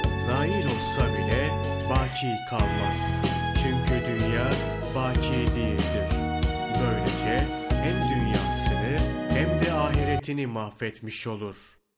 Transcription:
<<
  \new Staff \with { instrumentName = "Violin section" } { \time 4/4 \key b \major \tempo 4 = 94 a''2. fis''4 | gis''4 gis''4 e''4. dis''8~ | dis''4 dis''8 fis''4. fis''4 | gis''4 gis''4 dis''4. fis''8 | }
  \new Staff \with { instrumentName = "Grand piano" } { \time 4/4 \key b \major <a cis' fis' cis''>8 <a cis' fis' cis''>8 <a cis' fis' a'>8 <a cis' fis' cis''>8 <a cis' fis' cis''>8 <a cis' fis' cis''>8 r4 | <e' gis' b'>8 <e' b'>8 <e' gis' b'>8 <e' gis' b'>8 <e' gis' b'>8 <e' gis' b'>8 <e' gis' ais'>8 <e' gis' b'>8 | <dis' fis' ais'>8 <dis' fis' ais'>8 <dis' fis' ais'>8 <dis' fis' ais'>8 <dis' fis' ais'>8 <dis' fis' ais'>8 <dis' fis' ais'>8 <dis' fis' ais'>8 | <b dis' fis' gis' dis''>8 <b dis' fis' gis' dis''>8 <b dis' fis' dis''>8 <b dis' fis' gis' cis''>8 <b dis' fis' gis' dis''>8 <b dis' fis' gis' dis''>8 <b dis' fis' gis' b'>8 <fis' gis' cis''>8 | }
  \new Staff \with { instrumentName = "Grand piano" } { \clef bass \time 4/4 \key b \major r1 | e4. r2 r8 | dis4. r2 r8 | b,4. r2 r8 | }
  \new Staff \with { instrumentName = "Clean electric guitar" } { \time 4/4 \key b \major <fis cis' fis' a'>8 <cis' fis' a'>8 <fis cis' fis' a'>8 <cis' fis' a'>8 <fis cis' fis' a'>8 <cis' fis' a'>8 r4 | <e gis b e' gis'>8 <b e' gis'>8 <gis b e' gis'>8 <b e' gis'>8 <e gis b e' gis'>8 <b e' gis'>8 <gis b e' gis'>8 <b e' gis'>8 | <dis fis dis' fis' ais'>8 <dis' fis' ais'>8 <fis dis' fis' ais'>8 <dis' fis' ais'>8 <dis fis dis' fis' ais'>8 <dis' fis' ais'>8 <fis dis' fis' ais'>8 <dis' fis' ais'>8 | <b, dis fis b dis' gis'>8 <fis b dis' gis'>8 <fis b dis' gis'>8 <fis b dis' gis'>8 <b, dis fis b dis' gis'>8 <fis b dis' gis'>8 <fis b dis' gis'>8 <cis' fis' gis'>8 | }
  \new Staff \with { instrumentName = "String section" } { \time 4/4 \key b \major << { <a fis'>2. r4 | <b gis'>1 | <ais fis'>1 | <b gis'>2.~ <b gis'>8 <gis fis'>8 | } \\ { cis2. r4 | e1 | dis1~ | dis2.~ dis8 cis8 | } >> }
  \new Staff \with { instrumentName = "Picked electric bass" } { \clef bass \time 4/4 \key b \major fis,,4. fis,,8 fis,,4 r4 | e,,8. e,,8. e,,8. r16 gis,,4. | dis,8. dis,8. dis,8. r16 ais,,4 r8 | b,,8. b,,8. b,,8. r16 dis,4 fis,,8 | }
  \new DrumStaff \with { instrumentName = "Drums" } \drummode { \time 4/4 <hh bd>16 hh16 hh16 hh16 <hh sn>16 hh16 <hh bd>16 hh16 <hh bd>8 hh16 hh16 <cymc bd>4 | <cymc bd>8 hh8 <hh sn>8 <hh bd>8 <hh bd>8 hh8 <hh sn>8 hho8 | <hh bd>16 sn16 <hh bd>8 <hh sn>8 <hh bd>8 <hh bd>8 hh8 <hh sn>8 <hho bd>8 | <hh bd>16 sn16 hh8 <hh sn>8 <hh bd>8 <hh bd>8 hh8 <hh sn>8 <hho bd>8 | }
>>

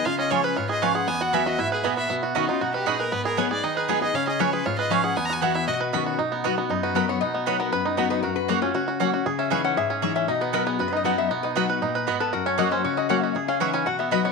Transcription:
<<
  \new Staff \with { instrumentName = "Fiddle" } { \time 4/4 \key b \major \tempo 4 = 235 eis''8 dis''8 cis''8 b'8 cis''8 dis''8 eis''8 fis''8 | gis''8 fis''8 e''8 dis''8 e''8 gis'8 b'8 e''8 | r4 dis'8 eis'8 fis'8 g'8 gis'8 ais'8 | b'8 ais'8 cis''8 d''8 dis''8 gis'8 b'8 dis''8 |
eis''8 dis''8 cis''8 b'8 cis''8 dis''8 eis''8 fis''8 | \tuplet 3/2 { gis''8 ais''8 gis''8 } fis''8 e''8 dis''8 r4. | r1 | r1 |
r1 | r1 | r1 | r1 |
r1 | r1 | }
  \new Staff \with { instrumentName = "Resonator guitar played with a steel bar" } { \time 4/4 \key b \major r1 | r1 | r1 | r1 |
r1 | r1 | r2 r8 b'8 ais'8 cis''8 | dis''4 cis''8 ais'8 b'8 dis'8 fis'8 b'8 |
ais'8 b'8 gis'8 eis'8 fis'8 r4. | r8 e''8 eis''8 fis''8 e''8 gis'8 cis''8 e''8 | dis''8 b'8 ais'8 gis'8 \tuplet 3/2 { fis'8 b'8 dis''8 } fis''8 e''8 | dis''8 b'8 r2 r8 a'8 |
ais'8 cis''8 dis''8 c''8 cis''8 dis''8 fis''8 dis''8 | e''8 eis''8 fis''8 gis''8 fis''8 e''8 dis''8 cis''8 | }
  \new Staff \with { instrumentName = "Mandolin" } { \time 4/4 \key b \major r4 <cis' eis' cis'' gis''>8 r4. <cis' eis' cis'' gis''>8 r8 | r4 <b fis' e'' gis''>8 r4. <b fis' e'' gis''>8 r8 | r4 <cis' fis' dis'' b''>8 r4. <cis' fis' dis'' b''>8 r8 | r4 <b gis' dis'' gis''>8 r4. <b gis' dis'' gis''>8 r8 |
r4 <cis' eis' cis'' gis''>8 r4. <cis' eis' cis'' gis''>8 r8 | r4 <b fis' e'' gis''>8 r4. <cis' fis' dis'' b''>8 r8 | r4 <b fis' dis'' b''>8 r4. <b fis' dis'' b''>8 r8 | r4 <b fis' dis'' b''>8 r4. <b fis' dis'' b''>8 r8 |
r4 <ais fis' cis'' fis''>8 r4. <ais fis' cis'' fis''>8 r8 | r4 <dis' gis' e'' cis'''>8 r4. <dis' gis' e'' cis'''>8 r8 | r4 <b fis' dis'' b''>8 r4. <b fis' dis'' b''>8 r8 | r4 <b fis' dis'' b''>8 r4. <b fis' dis'' b''>8 r8 |
r4 <ais fis' cis'' fis''>8 r4. <ais fis' cis'' fis''>8 r8 | r4 <dis' gis' e'' cis'''>8 r4. <b fis' dis'' b''>8 r8 | }
  \new Staff \with { instrumentName = "Five-string banjo" } { \time 4/4 \key b \major eis'8 cis'8 gis'8 b'8 eis'8 gis'8 b'8 gis'8 | b8 fis'8 b'8 fis'8 e'8 b'8 b8 fis'8 | b8 fis'8 b8 dis'8 fis'8 b'8 dis'8 b'8 | b8 gis'8 b'8 gis'8 dis'8 b'8 b8 gis'8 |
cis'8 gis'8 b'8 gis'8 eis'8 b'8 cis'8 gis'8 | b8 fis'8 b8 e'8 fis'8 b'8 b8 fis'8 | dis'8 b8 fis'8 b8 dis'8 fis'8 b'8 b8 | dis'8 b8 b'8 b8 b'8 dis'8 b8 dis'8 |
fis'4 fis'8 cis'8 fis'8 fis'8 cis'8 fis'8 | gis'8 cis'8 b'8 cis'8 gis'8 cis'4 cis'8 | dis'8 b8 b'8 b8 b'8 dis'8 b8 dis'8 | b8 dis'8 fis'8 b'8 dis'8 b'8 b8 b'8 |
fis'8 cis'8 fis'8 cis'8 fis'8 fis'8 cis'8 fis'8 | gis'8 cis'8 b'8 cis'8 fis'8 b8 b'8 b8 | }
  \new Staff \with { instrumentName = "Steel-string acoustic guitar" } { \time 4/4 \key b \major << { r4 <eis gis cis' eis'>4 r4 <eis gis cis' eis'>4 | r4 <e gis b fis'>8 <b fis'>8 r2 | r4 <b, dis cis' fis'>8 <cis' fis'>8 r2 | r4 <gis b dis' gis'>8 <dis' gis'>8 r4 <gis b dis' gis'>8 <dis' gis'>8 |
r4 <eis gis cis' eis'>4 r4 <eis gis cis' eis'>4 | r4 <e gis b fis'>4 r4 <b, dis cis' fis'>4 | r4 <fis b dis' fis'>8 <dis' fis'>8 r4 <fis b dis' fis'>4 | r4 <fis b dis' fis'>4 r4 <fis b dis' fis'>4 |
r4 <fis ais cis' fis'>8 <cis' fis'>8 r4 <fis ais cis' fis'>8 <cis' fis'>8 | r4 <e gis dis' e'>4 r4 <e gis dis' e'>4 | r4 <fis b dis' fis'>4 r4 <fis b dis' fis'>4 | r4 <fis b dis' fis'>4 r2 |
r4 <fis ais cis' fis'>4 r4 <fis ais cis' fis'>4 | r4 <e gis dis' e'>4 r4 <fis b dis' fis'>4 | } \\ { cis2 gis,2 | e,2 gis,4 ais,4 | b,2 b,4 ais,4 | gis,2 dis2 |
cis2 gis,2 | e,2 b,2 | b,2 fis,2 | b,2 fis,2 |
fis,2 cis2 | cis2 gis,2 | b,2 fis,2 | b,2 ais,4 gis,4 |
fis,2 cis2 | cis2 b,2 | } >> }
>>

